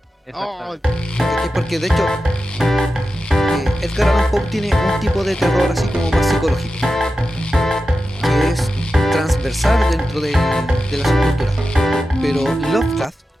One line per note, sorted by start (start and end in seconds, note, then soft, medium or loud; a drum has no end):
0.84 1.18 A1 medium
0.84 bombo low medium
0.84 bombo rim medium
0.84 cowbell loud
0.84 high conga soft
0.84 long guiro medium
1.18 1.47 C2 medium
1.18 1.44 E4 medium
1.18 1.44 A4 medium
1.18 1.45 C5 medium
1.18 bombo rim medium
1.18 cowbell medium
1.18 high conga medium
1.18 short guiro medium
1.38 bombo rim medium
1.38 short guiro medium
1.54 1.82 A1 medium
1.54 bombo rim medium
1.54 cowbell medium
1.54 high conga soft
1.54 low conga medium
1.54 long guiro medium
1.89 2.18 A1 medium
1.89 2.14 E4 medium
1.89 2.15 A4 medium
1.89 2.15 C5 medium
1.89 bombo low medium
1.89 bombo rim medium
1.89 cowbell medium
1.89 high conga medium
1.89 low conga medium
1.89 short guiro medium
2.07 bombo rim medium
2.07 high conga medium
2.07 short guiro medium
2.25 2.60 G1 medium
2.25 bombo low medium
2.25 bombo rim medium
2.25 cowbell medium
2.25 high conga soft
2.25 long guiro medium
2.60 2.88 B1 loud
2.60 2.85 D4 medium
2.60 2.85 G4 medium
2.60 2.85 B4 medium
2.60 bombo rim medium
2.60 cowbell medium
2.60 high conga loud
2.60 short guiro medium
2.78 bombo rim medium
2.78 short guiro medium
2.95 3.23 G1 medium
2.95 bombo rim medium
2.95 cowbell medium
2.95 high conga soft
2.95 low conga medium
2.95 long guiro medium
3.14 high conga medium
3.31 3.59 G1 medium
3.31 3.55 D4 loud
3.31 3.55 G4 medium
3.31 3.56 B4 loud
3.31 bombo low medium
3.31 bombo rim medium
3.31 cowbell medium
3.31 high conga medium
3.31 low conga medium
3.31 short guiro medium
3.48 bombo rim medium
3.48 high conga medium
3.48 short guiro medium
3.66 4.01 A1 medium
3.66 bombo low medium
3.66 bombo rim medium
3.66 cowbell medium
3.66 high conga soft
3.66 low conga medium
3.66 long guiro medium
4.01 4.29 C2 loud
4.01 4.26 E4 medium
4.01 4.26 A4 medium
4.01 4.26 C5 loud
4.01 bombo rim medium
4.01 cowbell medium
4.01 high conga medium
4.01 short guiro medium
4.19 bombo rim medium
4.19 short guiro medium
4.36 4.64 A1 medium
4.36 bombo rim medium
4.36 cowbell medium
4.36 high conga soft
4.36 low conga medium
4.36 long guiro medium
4.55 high conga medium
4.71 5.00 A1 loud
4.71 4.96 E4 medium
4.71 4.96 A4 medium
4.71 4.97 C5 loud
4.71 bombo low medium
4.71 bombo rim medium
4.71 cowbell medium
4.71 high conga medium
4.71 low timbale medium
4.71 short guiro medium
4.88 bombo rim medium
4.88 high conga medium
4.88 short guiro medium
5.06 5.42 G1 medium
5.06 bombo low medium
5.06 bombo rim medium
5.06 cowbell loud
5.06 high conga soft
5.06 long guiro medium
5.42 5.70 B1 medium
5.42 5.67 D4 medium
5.42 5.67 G4 medium
5.42 5.67 B4 medium
5.42 bombo rim medium
5.42 cowbell medium
5.42 high conga loud
5.42 high timbale loud
5.42 short guiro medium
5.60 bombo rim medium
5.60 high timbale loud
5.60 short guiro medium
5.76 5.91 G1 medium
5.76 bombo rim medium
5.76 cowbell medium
5.76 high conga soft
5.76 low conga medium
5.76 low timbale loud
5.76 long guiro medium
5.94 6.10 F1 medium
5.94 low timbale medium
6.12 6.28 G1 medium
6.12 6.37 D4 medium
6.12 6.37 G4 medium
6.12 6.37 B4 loud
6.12 bombo low medium
6.12 bombo rim medium
6.12 cowbell medium
6.12 high conga medium
6.12 low timbale medium
6.12 short guiro medium
6.29 6.45 A1 medium
6.29 bombo rim medium
6.29 high conga medium
6.29 low timbale medium
6.29 short guiro medium
6.48 6.83 A1 medium
6.48 bombo low medium
6.48 bombo rim medium
6.48 cowbell medium
6.48 high conga soft
6.48 long guiro medium
6.82 7.11 C2 loud
6.82 7.08 E4 medium
6.82 7.08 A4 medium
6.82 7.08 C5 medium
6.82 bombo rim medium
6.82 cowbell medium
6.82 high conga loud
6.82 short guiro medium
7.01 bombo rim medium
7.01 short guiro medium
7.18 7.46 A1 medium
7.18 bombo rim medium
7.18 cowbell medium
7.18 high conga soft
7.18 low conga medium
7.18 long guiro medium
7.36 high conga medium
7.53 7.81 A1 medium
7.53 7.78 E4 medium
7.53 7.78 A4 medium
7.53 7.79 C5 loud
7.53 bombo low medium
7.53 bombo rim medium
7.53 cowbell medium
7.53 high conga medium
7.53 low timbale medium
7.53 short guiro medium
7.71 bombo rim medium
7.71 short guiro medium
7.88 8.23 G1 medium
7.88 bombo low medium
7.88 bombo rim medium
7.88 cowbell medium
7.88 high conga soft
7.88 long guiro medium
8.23 8.52 B1 loud
8.23 8.48 D4 medium
8.23 8.48 G4 medium
8.23 8.49 B4 medium
8.23 bombo rim medium
8.23 cowbell medium
8.23 high conga medium
8.23 short guiro medium
8.41 bombo rim medium
8.41 short guiro medium
8.58 8.87 G1 medium
8.58 bombo rim medium
8.58 cowbell medium
8.58 high conga soft
8.58 low conga medium
8.58 long guiro medium
8.76 high conga medium
8.94 9.22 G1 medium
8.94 9.19 D4 medium
8.94 9.19 G4 medium
8.94 9.19 B4 loud
8.94 bombo low medium
8.94 bombo rim medium
8.94 cowbell medium
8.94 high conga medium
8.94 low conga medium
8.94 low timbale medium
8.94 short guiro medium
9.12 bombo rim medium
9.12 short guiro medium
9.29 9.63 A1 medium
9.29 bombo low medium
9.29 bombo rim medium
9.29 cowbell loud
9.29 high conga soft
9.29 low conga medium
9.29 long guiro medium
9.63 9.92 C2 loud
9.63 9.89 E4 medium
9.63 9.90 A4 medium
9.63 9.90 C5 medium
9.63 bombo rim medium
9.63 cowbell medium
9.63 high conga loud
9.63 short guiro medium
9.82 bombo rim medium
9.82 short guiro medium
9.99 10.27 A1 medium
9.99 bombo rim medium
9.99 cowbell medium
9.99 high conga soft
9.99 low conga medium
9.99 long guiro medium
10.34 10.63 A1 medium
10.34 10.60 E4 medium
10.34 10.60 A4 medium
10.34 10.60 C5 medium
10.34 bombo low medium
10.34 bombo rim medium
10.34 cowbell medium
10.34 high conga medium
10.34 short guiro medium
10.52 bombo rim medium
10.52 high conga medium
10.52 short guiro medium
10.69 11.05 G1 medium
10.69 bombo low medium
10.69 bombo rim medium
10.69 cowbell loud
10.69 high conga soft
10.69 low conga medium
10.69 long guiro medium
11.04 11.33 B1 medium
11.04 11.30 D4 medium
11.04 11.30 G4 medium
11.04 11.30 B4 loud
11.04 bombo rim medium
11.04 cowbell medium
11.04 high conga loud
11.04 high timbale loud
11.04 short guiro medium
11.22 bombo rim medium
11.22 high conga medium
11.22 short guiro medium
11.40 11.68 G1 loud
11.40 bombo rim medium
11.40 cowbell medium
11.40 long guiro medium
11.58 low timbale medium
11.75 12.04 E2 medium
11.75 12.00 D4 medium
11.75 12.00 G4 medium
11.75 12.01 B4 medium
11.75 bombo low medium
11.75 bombo rim medium
11.75 cowbell medium
11.75 low conga loud
11.75 low timbale medium
11.75 short guiro medium
11.93 bombo rim medium
11.93 low conga medium
11.93 low timbale medium
11.93 short guiro medium
12.10 12.67 A1 medium
12.10 12.49 C4 medium
12.10 bombo low medium
12.10 bombo rim medium
12.10 long guiro medium
12.28 high conga medium
12.46 12.52 C4 medium
12.46 12.53 E4 medium
12.46 12.64 E4 medium
12.46 12.53 A4 medium
12.46 bombo rim medium
12.46 high conga medium
12.46 short guiro medium
12.63 12.76 C4 medium
12.63 12.76 E4 medium
12.63 13.02 E4 medium
12.63 12.77 A4 medium
12.63 bombo rim medium
12.63 short guiro medium
12.81 13.05 A1 medium
12.81 bombo low medium
12.81 bombo rim medium
12.81 long guiro medium
12.99 13.05 C4 medium
12.99 13.05 E4 medium
12.99 13.05 G4 medium
12.99 13.05 A4 medium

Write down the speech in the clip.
Oh. Porque de hecho, eh, Edgar Allan Poe tiene un tipo de terror así como más psicológico. Que Ajá. es transversal dentro del- de la subcultura. Pero Lovecraft